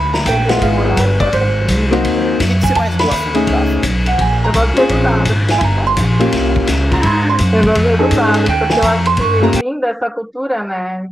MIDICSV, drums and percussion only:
0, 0, Header, 1, 2, 480
1, 0, Start_track
1, 0, Tempo, 356930
1, 1786, Time_signature, 4, 2, 24, 8
1, 12924, End_track
2, 0, Start_track
2, 0, Title_t, "Drums"
2, 186, Note_on_c, 9, 38, 43
2, 321, Note_off_c, 9, 38, 0
2, 344, Note_on_c, 9, 36, 20
2, 347, Note_on_c, 9, 44, 52
2, 347, Note_on_c, 9, 51, 62
2, 478, Note_off_c, 9, 36, 0
2, 481, Note_off_c, 9, 44, 0
2, 481, Note_off_c, 9, 51, 0
2, 662, Note_on_c, 9, 51, 48
2, 664, Note_on_c, 9, 38, 46
2, 796, Note_off_c, 9, 51, 0
2, 799, Note_off_c, 9, 38, 0
2, 823, Note_on_c, 9, 36, 23
2, 829, Note_on_c, 9, 51, 63
2, 957, Note_off_c, 9, 36, 0
2, 964, Note_off_c, 9, 51, 0
2, 1302, Note_on_c, 9, 36, 19
2, 1307, Note_on_c, 9, 44, 54
2, 1307, Note_on_c, 9, 51, 72
2, 1437, Note_off_c, 9, 36, 0
2, 1441, Note_off_c, 9, 44, 0
2, 1441, Note_off_c, 9, 51, 0
2, 1615, Note_on_c, 9, 36, 52
2, 1617, Note_on_c, 9, 51, 49
2, 1750, Note_off_c, 9, 36, 0
2, 1751, Note_off_c, 9, 51, 0
2, 1780, Note_on_c, 9, 36, 16
2, 1785, Note_on_c, 9, 51, 54
2, 1915, Note_off_c, 9, 36, 0
2, 1919, Note_off_c, 9, 51, 0
2, 2263, Note_on_c, 9, 36, 26
2, 2265, Note_on_c, 9, 44, 50
2, 2265, Note_on_c, 9, 51, 71
2, 2398, Note_off_c, 9, 36, 0
2, 2400, Note_off_c, 9, 44, 0
2, 2400, Note_off_c, 9, 51, 0
2, 2590, Note_on_c, 9, 51, 45
2, 2725, Note_off_c, 9, 51, 0
2, 2746, Note_on_c, 9, 36, 21
2, 2751, Note_on_c, 9, 51, 65
2, 2881, Note_off_c, 9, 36, 0
2, 2885, Note_off_c, 9, 51, 0
2, 3224, Note_on_c, 9, 36, 23
2, 3228, Note_on_c, 9, 44, 53
2, 3228, Note_on_c, 9, 51, 68
2, 3231, Note_on_c, 9, 38, 38
2, 3359, Note_off_c, 9, 36, 0
2, 3363, Note_off_c, 9, 44, 0
2, 3363, Note_off_c, 9, 51, 0
2, 3366, Note_off_c, 9, 38, 0
2, 3539, Note_on_c, 9, 36, 50
2, 3544, Note_on_c, 9, 51, 46
2, 3674, Note_off_c, 9, 36, 0
2, 3679, Note_off_c, 9, 51, 0
2, 3702, Note_on_c, 9, 51, 57
2, 3703, Note_on_c, 9, 36, 21
2, 3836, Note_off_c, 9, 51, 0
2, 3838, Note_off_c, 9, 36, 0
2, 4023, Note_on_c, 9, 51, 48
2, 4026, Note_on_c, 9, 38, 56
2, 4158, Note_off_c, 9, 51, 0
2, 4160, Note_off_c, 9, 38, 0
2, 4185, Note_on_c, 9, 36, 24
2, 4186, Note_on_c, 9, 44, 63
2, 4186, Note_on_c, 9, 51, 77
2, 4319, Note_off_c, 9, 36, 0
2, 4320, Note_off_c, 9, 44, 0
2, 4320, Note_off_c, 9, 51, 0
2, 4500, Note_on_c, 9, 51, 48
2, 4634, Note_off_c, 9, 51, 0
2, 4665, Note_on_c, 9, 36, 20
2, 4669, Note_on_c, 9, 51, 62
2, 4799, Note_off_c, 9, 36, 0
2, 4803, Note_off_c, 9, 51, 0
2, 5146, Note_on_c, 9, 36, 22
2, 5152, Note_on_c, 9, 44, 54
2, 5152, Note_on_c, 9, 51, 70
2, 5281, Note_off_c, 9, 36, 0
2, 5286, Note_off_c, 9, 44, 0
2, 5286, Note_off_c, 9, 51, 0
2, 5462, Note_on_c, 9, 51, 44
2, 5596, Note_off_c, 9, 51, 0
2, 5626, Note_on_c, 9, 36, 22
2, 5632, Note_on_c, 9, 51, 55
2, 5760, Note_off_c, 9, 36, 0
2, 5766, Note_off_c, 9, 51, 0
2, 6103, Note_on_c, 9, 36, 25
2, 6103, Note_on_c, 9, 44, 59
2, 6103, Note_on_c, 9, 51, 66
2, 6237, Note_off_c, 9, 44, 0
2, 6237, Note_off_c, 9, 51, 0
2, 6238, Note_off_c, 9, 36, 0
2, 6408, Note_on_c, 9, 51, 49
2, 6543, Note_off_c, 9, 51, 0
2, 6581, Note_on_c, 9, 36, 22
2, 6581, Note_on_c, 9, 51, 63
2, 6715, Note_off_c, 9, 51, 0
2, 6716, Note_off_c, 9, 36, 0
2, 7065, Note_on_c, 9, 36, 21
2, 7065, Note_on_c, 9, 44, 52
2, 7065, Note_on_c, 9, 51, 66
2, 7199, Note_off_c, 9, 36, 0
2, 7199, Note_off_c, 9, 44, 0
2, 7199, Note_off_c, 9, 51, 0
2, 7375, Note_on_c, 9, 51, 45
2, 7377, Note_on_c, 9, 38, 44
2, 7509, Note_off_c, 9, 51, 0
2, 7512, Note_off_c, 9, 38, 0
2, 7541, Note_on_c, 9, 51, 59
2, 7544, Note_on_c, 9, 36, 22
2, 7676, Note_off_c, 9, 51, 0
2, 7678, Note_off_c, 9, 36, 0
2, 8023, Note_on_c, 9, 44, 65
2, 8023, Note_on_c, 9, 51, 73
2, 8028, Note_on_c, 9, 36, 25
2, 8157, Note_off_c, 9, 44, 0
2, 8157, Note_off_c, 9, 51, 0
2, 8163, Note_off_c, 9, 36, 0
2, 8344, Note_on_c, 9, 51, 48
2, 8478, Note_off_c, 9, 51, 0
2, 8505, Note_on_c, 9, 51, 70
2, 8508, Note_on_c, 9, 36, 21
2, 8508, Note_on_c, 9, 38, 40
2, 8640, Note_off_c, 9, 51, 0
2, 8642, Note_off_c, 9, 36, 0
2, 8642, Note_off_c, 9, 38, 0
2, 8822, Note_on_c, 9, 36, 57
2, 8956, Note_off_c, 9, 36, 0
2, 8975, Note_on_c, 9, 44, 63
2, 8975, Note_on_c, 9, 51, 69
2, 8978, Note_on_c, 9, 38, 38
2, 8985, Note_on_c, 9, 36, 21
2, 9110, Note_off_c, 9, 44, 0
2, 9110, Note_off_c, 9, 51, 0
2, 9112, Note_off_c, 9, 38, 0
2, 9119, Note_off_c, 9, 36, 0
2, 9300, Note_on_c, 9, 51, 48
2, 9302, Note_on_c, 9, 36, 52
2, 9434, Note_off_c, 9, 51, 0
2, 9437, Note_off_c, 9, 36, 0
2, 9454, Note_on_c, 9, 51, 59
2, 9465, Note_on_c, 9, 36, 20
2, 9589, Note_off_c, 9, 51, 0
2, 9599, Note_off_c, 9, 36, 0
2, 9932, Note_on_c, 9, 44, 57
2, 9932, Note_on_c, 9, 51, 70
2, 9945, Note_on_c, 9, 36, 25
2, 10066, Note_off_c, 9, 44, 0
2, 10066, Note_off_c, 9, 51, 0
2, 10079, Note_off_c, 9, 36, 0
2, 10259, Note_on_c, 9, 51, 47
2, 10262, Note_on_c, 9, 36, 51
2, 10394, Note_off_c, 9, 51, 0
2, 10396, Note_off_c, 9, 36, 0
2, 10426, Note_on_c, 9, 51, 66
2, 10427, Note_on_c, 9, 36, 25
2, 10561, Note_off_c, 9, 51, 0
2, 10562, Note_off_c, 9, 36, 0
2, 10904, Note_on_c, 9, 44, 60
2, 10904, Note_on_c, 9, 51, 70
2, 10906, Note_on_c, 9, 36, 19
2, 11038, Note_off_c, 9, 44, 0
2, 11038, Note_off_c, 9, 51, 0
2, 11041, Note_off_c, 9, 36, 0
2, 11217, Note_on_c, 9, 51, 51
2, 11351, Note_off_c, 9, 51, 0
2, 11379, Note_on_c, 9, 51, 63
2, 11384, Note_on_c, 9, 36, 17
2, 11513, Note_off_c, 9, 51, 0
2, 11519, Note_off_c, 9, 36, 0
2, 11695, Note_on_c, 9, 38, 56
2, 11829, Note_off_c, 9, 38, 0
2, 11865, Note_on_c, 9, 36, 27
2, 11866, Note_on_c, 9, 44, 63
2, 11866, Note_on_c, 9, 51, 74
2, 11999, Note_off_c, 9, 36, 0
2, 12000, Note_off_c, 9, 44, 0
2, 12000, Note_off_c, 9, 51, 0
2, 12178, Note_on_c, 9, 51, 47
2, 12312, Note_off_c, 9, 51, 0
2, 12329, Note_on_c, 9, 51, 68
2, 12340, Note_on_c, 9, 36, 26
2, 12464, Note_off_c, 9, 51, 0
2, 12474, Note_off_c, 9, 36, 0
2, 12813, Note_on_c, 9, 44, 58
2, 12813, Note_on_c, 9, 51, 73
2, 12821, Note_on_c, 9, 36, 24
2, 12924, Note_off_c, 9, 36, 0
2, 12924, Note_off_c, 9, 44, 0
2, 12924, Note_off_c, 9, 51, 0
2, 12924, End_track
0, 0, End_of_file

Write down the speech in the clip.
sempre tem um horário para cumprir, enfim. O que, que você mais gosta no tráfego, Raqueline? Eu gosto de resultado. eu gosto de resultado, porque eu acho que eu vim dessa cultura, né?